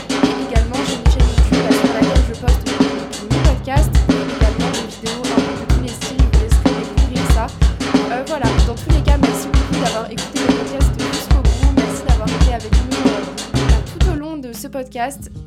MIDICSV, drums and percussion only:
0, 0, Header, 1, 2, 480
1, 0, Start_track
1, 0, Tempo, 640342
1, 1620, Time_signature, 4, 2, 24, 8
1, 10629, End_track
2, 0, Start_track
2, 0, Title_t, "Drums"
2, 71, Note_on_c, 9, 42, 54
2, 72, Note_on_c, 9, 38, 34
2, 146, Note_off_c, 9, 42, 0
2, 147, Note_off_c, 9, 38, 0
2, 174, Note_on_c, 9, 38, 118
2, 180, Note_on_c, 9, 63, 73
2, 249, Note_off_c, 9, 38, 0
2, 254, Note_off_c, 9, 63, 0
2, 308, Note_on_c, 9, 42, 33
2, 383, Note_off_c, 9, 42, 0
2, 416, Note_on_c, 9, 42, 69
2, 418, Note_on_c, 9, 36, 83
2, 491, Note_off_c, 9, 42, 0
2, 493, Note_off_c, 9, 36, 0
2, 551, Note_on_c, 9, 42, 52
2, 555, Note_on_c, 9, 38, 36
2, 626, Note_off_c, 9, 42, 0
2, 630, Note_off_c, 9, 38, 0
2, 656, Note_on_c, 9, 62, 51
2, 658, Note_on_c, 9, 42, 72
2, 731, Note_off_c, 9, 62, 0
2, 733, Note_off_c, 9, 42, 0
2, 791, Note_on_c, 9, 42, 32
2, 794, Note_on_c, 9, 36, 105
2, 866, Note_off_c, 9, 42, 0
2, 869, Note_off_c, 9, 36, 0
2, 895, Note_on_c, 9, 62, 43
2, 898, Note_on_c, 9, 36, 92
2, 901, Note_on_c, 9, 46, 64
2, 970, Note_off_c, 9, 62, 0
2, 973, Note_off_c, 9, 36, 0
2, 976, Note_off_c, 9, 46, 0
2, 1032, Note_on_c, 9, 42, 59
2, 1034, Note_on_c, 9, 36, 91
2, 1107, Note_off_c, 9, 42, 0
2, 1109, Note_off_c, 9, 36, 0
2, 1135, Note_on_c, 9, 63, 77
2, 1140, Note_on_c, 9, 38, 55
2, 1210, Note_off_c, 9, 63, 0
2, 1215, Note_off_c, 9, 38, 0
2, 1274, Note_on_c, 9, 38, 64
2, 1349, Note_off_c, 9, 38, 0
2, 1380, Note_on_c, 9, 38, 99
2, 1455, Note_off_c, 9, 38, 0
2, 1505, Note_on_c, 9, 63, 71
2, 1512, Note_on_c, 9, 38, 89
2, 1580, Note_off_c, 9, 63, 0
2, 1587, Note_off_c, 9, 38, 0
2, 1615, Note_on_c, 9, 42, 88
2, 1617, Note_on_c, 9, 62, 54
2, 1618, Note_on_c, 9, 36, 124
2, 1690, Note_off_c, 9, 42, 0
2, 1691, Note_off_c, 9, 62, 0
2, 1693, Note_off_c, 9, 36, 0
2, 1753, Note_on_c, 9, 42, 35
2, 1828, Note_off_c, 9, 42, 0
2, 1854, Note_on_c, 9, 62, 49
2, 1858, Note_on_c, 9, 36, 82
2, 1862, Note_on_c, 9, 42, 77
2, 1929, Note_off_c, 9, 62, 0
2, 1933, Note_off_c, 9, 36, 0
2, 1937, Note_off_c, 9, 42, 0
2, 1996, Note_on_c, 9, 38, 34
2, 1996, Note_on_c, 9, 42, 64
2, 2070, Note_off_c, 9, 42, 0
2, 2071, Note_off_c, 9, 38, 0
2, 2100, Note_on_c, 9, 38, 122
2, 2111, Note_on_c, 9, 63, 80
2, 2175, Note_off_c, 9, 38, 0
2, 2186, Note_off_c, 9, 63, 0
2, 2239, Note_on_c, 9, 42, 34
2, 2314, Note_off_c, 9, 42, 0
2, 2344, Note_on_c, 9, 42, 70
2, 2419, Note_off_c, 9, 42, 0
2, 2478, Note_on_c, 9, 64, 94
2, 2480, Note_on_c, 9, 42, 48
2, 2484, Note_on_c, 9, 38, 37
2, 2553, Note_off_c, 9, 64, 0
2, 2555, Note_off_c, 9, 42, 0
2, 2559, Note_off_c, 9, 38, 0
2, 2583, Note_on_c, 9, 36, 97
2, 2584, Note_on_c, 9, 62, 48
2, 2586, Note_on_c, 9, 42, 82
2, 2658, Note_off_c, 9, 36, 0
2, 2659, Note_off_c, 9, 62, 0
2, 2661, Note_off_c, 9, 42, 0
2, 2818, Note_on_c, 9, 64, 84
2, 2824, Note_on_c, 9, 36, 87
2, 2829, Note_on_c, 9, 42, 61
2, 2893, Note_off_c, 9, 64, 0
2, 2899, Note_off_c, 9, 36, 0
2, 2904, Note_off_c, 9, 42, 0
2, 2960, Note_on_c, 9, 36, 89
2, 2960, Note_on_c, 9, 42, 66
2, 3035, Note_off_c, 9, 36, 0
2, 3035, Note_off_c, 9, 42, 0
2, 3060, Note_on_c, 9, 63, 78
2, 3068, Note_on_c, 9, 38, 93
2, 3135, Note_off_c, 9, 63, 0
2, 3143, Note_off_c, 9, 38, 0
2, 3206, Note_on_c, 9, 38, 31
2, 3281, Note_off_c, 9, 38, 0
2, 3308, Note_on_c, 9, 36, 93
2, 3313, Note_on_c, 9, 38, 35
2, 3317, Note_on_c, 9, 42, 70
2, 3383, Note_off_c, 9, 36, 0
2, 3388, Note_off_c, 9, 38, 0
2, 3392, Note_off_c, 9, 42, 0
2, 3434, Note_on_c, 9, 63, 77
2, 3440, Note_on_c, 9, 38, 35
2, 3446, Note_on_c, 9, 42, 48
2, 3509, Note_off_c, 9, 63, 0
2, 3515, Note_off_c, 9, 38, 0
2, 3521, Note_off_c, 9, 42, 0
2, 3547, Note_on_c, 9, 62, 52
2, 3550, Note_on_c, 9, 42, 84
2, 3622, Note_off_c, 9, 62, 0
2, 3625, Note_off_c, 9, 42, 0
2, 3682, Note_on_c, 9, 42, 33
2, 3757, Note_off_c, 9, 42, 0
2, 3785, Note_on_c, 9, 62, 48
2, 3792, Note_on_c, 9, 42, 77
2, 3860, Note_off_c, 9, 62, 0
2, 3867, Note_off_c, 9, 42, 0
2, 3928, Note_on_c, 9, 42, 60
2, 3929, Note_on_c, 9, 38, 36
2, 4003, Note_off_c, 9, 42, 0
2, 4004, Note_off_c, 9, 38, 0
2, 4028, Note_on_c, 9, 38, 104
2, 4039, Note_on_c, 9, 63, 78
2, 4103, Note_off_c, 9, 38, 0
2, 4114, Note_off_c, 9, 63, 0
2, 4166, Note_on_c, 9, 42, 32
2, 4241, Note_off_c, 9, 42, 0
2, 4271, Note_on_c, 9, 36, 80
2, 4272, Note_on_c, 9, 42, 63
2, 4278, Note_on_c, 9, 64, 84
2, 4346, Note_off_c, 9, 36, 0
2, 4347, Note_off_c, 9, 42, 0
2, 4353, Note_off_c, 9, 64, 0
2, 4404, Note_on_c, 9, 42, 48
2, 4479, Note_off_c, 9, 42, 0
2, 4508, Note_on_c, 9, 42, 76
2, 4518, Note_on_c, 9, 62, 51
2, 4583, Note_off_c, 9, 42, 0
2, 4593, Note_off_c, 9, 62, 0
2, 4638, Note_on_c, 9, 42, 35
2, 4643, Note_on_c, 9, 36, 92
2, 4713, Note_off_c, 9, 42, 0
2, 4718, Note_off_c, 9, 36, 0
2, 4748, Note_on_c, 9, 36, 85
2, 4752, Note_on_c, 9, 42, 57
2, 4823, Note_off_c, 9, 36, 0
2, 4827, Note_off_c, 9, 42, 0
2, 4883, Note_on_c, 9, 42, 59
2, 4884, Note_on_c, 9, 36, 85
2, 4958, Note_off_c, 9, 42, 0
2, 4959, Note_off_c, 9, 36, 0
2, 4988, Note_on_c, 9, 63, 69
2, 4989, Note_on_c, 9, 38, 106
2, 5063, Note_off_c, 9, 63, 0
2, 5064, Note_off_c, 9, 38, 0
2, 5124, Note_on_c, 9, 42, 37
2, 5199, Note_off_c, 9, 42, 0
2, 5229, Note_on_c, 9, 36, 95
2, 5231, Note_on_c, 9, 42, 76
2, 5303, Note_off_c, 9, 36, 0
2, 5306, Note_off_c, 9, 42, 0
2, 5359, Note_on_c, 9, 38, 35
2, 5362, Note_on_c, 9, 63, 71
2, 5365, Note_on_c, 9, 42, 48
2, 5434, Note_off_c, 9, 38, 0
2, 5437, Note_off_c, 9, 63, 0
2, 5440, Note_off_c, 9, 42, 0
2, 5465, Note_on_c, 9, 62, 52
2, 5470, Note_on_c, 9, 36, 121
2, 5473, Note_on_c, 9, 42, 94
2, 5540, Note_off_c, 9, 62, 0
2, 5545, Note_off_c, 9, 36, 0
2, 5548, Note_off_c, 9, 42, 0
2, 5608, Note_on_c, 9, 42, 34
2, 5683, Note_off_c, 9, 42, 0
2, 5709, Note_on_c, 9, 36, 81
2, 5710, Note_on_c, 9, 62, 50
2, 5716, Note_on_c, 9, 42, 79
2, 5784, Note_off_c, 9, 36, 0
2, 5785, Note_off_c, 9, 62, 0
2, 5791, Note_off_c, 9, 42, 0
2, 5848, Note_on_c, 9, 42, 57
2, 5849, Note_on_c, 9, 38, 31
2, 5923, Note_off_c, 9, 42, 0
2, 5924, Note_off_c, 9, 38, 0
2, 5954, Note_on_c, 9, 38, 110
2, 5957, Note_on_c, 9, 63, 73
2, 6029, Note_off_c, 9, 38, 0
2, 6032, Note_off_c, 9, 63, 0
2, 6197, Note_on_c, 9, 42, 65
2, 6272, Note_off_c, 9, 42, 0
2, 6324, Note_on_c, 9, 64, 99
2, 6331, Note_on_c, 9, 42, 52
2, 6334, Note_on_c, 9, 38, 38
2, 6399, Note_off_c, 9, 64, 0
2, 6406, Note_off_c, 9, 42, 0
2, 6409, Note_off_c, 9, 38, 0
2, 6428, Note_on_c, 9, 62, 49
2, 6431, Note_on_c, 9, 36, 97
2, 6438, Note_on_c, 9, 42, 84
2, 6503, Note_off_c, 9, 62, 0
2, 6506, Note_off_c, 9, 36, 0
2, 6513, Note_off_c, 9, 42, 0
2, 6573, Note_on_c, 9, 42, 36
2, 6648, Note_off_c, 9, 42, 0
2, 6665, Note_on_c, 9, 62, 38
2, 6665, Note_on_c, 9, 64, 83
2, 6671, Note_on_c, 9, 36, 82
2, 6678, Note_on_c, 9, 42, 59
2, 6740, Note_off_c, 9, 62, 0
2, 6740, Note_off_c, 9, 64, 0
2, 6746, Note_off_c, 9, 36, 0
2, 6753, Note_off_c, 9, 42, 0
2, 6805, Note_on_c, 9, 36, 94
2, 6810, Note_on_c, 9, 42, 60
2, 6880, Note_off_c, 9, 36, 0
2, 6885, Note_off_c, 9, 42, 0
2, 6902, Note_on_c, 9, 63, 70
2, 6919, Note_on_c, 9, 38, 108
2, 6977, Note_off_c, 9, 63, 0
2, 6994, Note_off_c, 9, 38, 0
2, 7055, Note_on_c, 9, 42, 33
2, 7130, Note_off_c, 9, 42, 0
2, 7150, Note_on_c, 9, 36, 94
2, 7158, Note_on_c, 9, 38, 35
2, 7161, Note_on_c, 9, 42, 77
2, 7225, Note_off_c, 9, 36, 0
2, 7233, Note_off_c, 9, 38, 0
2, 7236, Note_off_c, 9, 42, 0
2, 7278, Note_on_c, 9, 63, 75
2, 7286, Note_on_c, 9, 38, 35
2, 7292, Note_on_c, 9, 42, 46
2, 7353, Note_off_c, 9, 63, 0
2, 7361, Note_off_c, 9, 38, 0
2, 7367, Note_off_c, 9, 42, 0
2, 7380, Note_on_c, 9, 62, 54
2, 7387, Note_on_c, 9, 42, 87
2, 7455, Note_off_c, 9, 62, 0
2, 7462, Note_off_c, 9, 42, 0
2, 7621, Note_on_c, 9, 62, 49
2, 7629, Note_on_c, 9, 42, 78
2, 7696, Note_off_c, 9, 62, 0
2, 7704, Note_off_c, 9, 42, 0
2, 7763, Note_on_c, 9, 42, 60
2, 7764, Note_on_c, 9, 38, 35
2, 7838, Note_off_c, 9, 42, 0
2, 7839, Note_off_c, 9, 38, 0
2, 7862, Note_on_c, 9, 38, 99
2, 7862, Note_on_c, 9, 63, 76
2, 7937, Note_off_c, 9, 38, 0
2, 7937, Note_off_c, 9, 63, 0
2, 7995, Note_on_c, 9, 42, 34
2, 8070, Note_off_c, 9, 42, 0
2, 8094, Note_on_c, 9, 64, 78
2, 8100, Note_on_c, 9, 42, 65
2, 8103, Note_on_c, 9, 36, 84
2, 8169, Note_off_c, 9, 64, 0
2, 8175, Note_off_c, 9, 42, 0
2, 8178, Note_off_c, 9, 36, 0
2, 8237, Note_on_c, 9, 42, 45
2, 8241, Note_on_c, 9, 38, 31
2, 8312, Note_off_c, 9, 42, 0
2, 8316, Note_off_c, 9, 38, 0
2, 8339, Note_on_c, 9, 62, 55
2, 8343, Note_on_c, 9, 42, 78
2, 8414, Note_off_c, 9, 62, 0
2, 8418, Note_off_c, 9, 42, 0
2, 8473, Note_on_c, 9, 42, 37
2, 8476, Note_on_c, 9, 36, 100
2, 8548, Note_off_c, 9, 42, 0
2, 8551, Note_off_c, 9, 36, 0
2, 8582, Note_on_c, 9, 36, 84
2, 8584, Note_on_c, 9, 46, 57
2, 8657, Note_off_c, 9, 36, 0
2, 8659, Note_off_c, 9, 46, 0
2, 8718, Note_on_c, 9, 36, 75
2, 8720, Note_on_c, 9, 42, 60
2, 8793, Note_off_c, 9, 36, 0
2, 8795, Note_off_c, 9, 42, 0
2, 8823, Note_on_c, 9, 63, 66
2, 8826, Note_on_c, 9, 38, 100
2, 8898, Note_off_c, 9, 63, 0
2, 8901, Note_off_c, 9, 38, 0
2, 8960, Note_on_c, 9, 42, 33
2, 9035, Note_off_c, 9, 42, 0
2, 9063, Note_on_c, 9, 36, 94
2, 9069, Note_on_c, 9, 42, 80
2, 9137, Note_off_c, 9, 36, 0
2, 9144, Note_off_c, 9, 42, 0
2, 9184, Note_on_c, 9, 63, 78
2, 9194, Note_on_c, 9, 38, 34
2, 9200, Note_on_c, 9, 42, 45
2, 9259, Note_off_c, 9, 63, 0
2, 9269, Note_off_c, 9, 38, 0
2, 9275, Note_off_c, 9, 42, 0
2, 9293, Note_on_c, 9, 62, 57
2, 9301, Note_on_c, 9, 36, 123
2, 9303, Note_on_c, 9, 42, 92
2, 9368, Note_off_c, 9, 62, 0
2, 9376, Note_off_c, 9, 36, 0
2, 9378, Note_off_c, 9, 42, 0
2, 9444, Note_on_c, 9, 42, 35
2, 9519, Note_off_c, 9, 42, 0
2, 9533, Note_on_c, 9, 62, 49
2, 9541, Note_on_c, 9, 36, 81
2, 9549, Note_on_c, 9, 42, 84
2, 9608, Note_off_c, 9, 62, 0
2, 9616, Note_off_c, 9, 36, 0
2, 9624, Note_off_c, 9, 42, 0
2, 9680, Note_on_c, 9, 42, 58
2, 9681, Note_on_c, 9, 38, 34
2, 9755, Note_off_c, 9, 42, 0
2, 9756, Note_off_c, 9, 38, 0
2, 9782, Note_on_c, 9, 63, 79
2, 9784, Note_on_c, 9, 38, 103
2, 9857, Note_off_c, 9, 63, 0
2, 9859, Note_off_c, 9, 38, 0
2, 9917, Note_on_c, 9, 42, 33
2, 9992, Note_off_c, 9, 42, 0
2, 10027, Note_on_c, 9, 42, 69
2, 10102, Note_off_c, 9, 42, 0
2, 10149, Note_on_c, 9, 64, 89
2, 10160, Note_on_c, 9, 42, 53
2, 10163, Note_on_c, 9, 38, 36
2, 10224, Note_off_c, 9, 64, 0
2, 10235, Note_off_c, 9, 42, 0
2, 10238, Note_off_c, 9, 38, 0
2, 10259, Note_on_c, 9, 62, 49
2, 10261, Note_on_c, 9, 36, 96
2, 10264, Note_on_c, 9, 42, 75
2, 10334, Note_off_c, 9, 62, 0
2, 10336, Note_off_c, 9, 36, 0
2, 10339, Note_off_c, 9, 42, 0
2, 10392, Note_on_c, 9, 42, 31
2, 10467, Note_off_c, 9, 42, 0
2, 10497, Note_on_c, 9, 64, 77
2, 10500, Note_on_c, 9, 36, 86
2, 10502, Note_on_c, 9, 42, 58
2, 10572, Note_off_c, 9, 64, 0
2, 10575, Note_off_c, 9, 36, 0
2, 10577, Note_off_c, 9, 42, 0
2, 10629, End_track
0, 0, End_of_file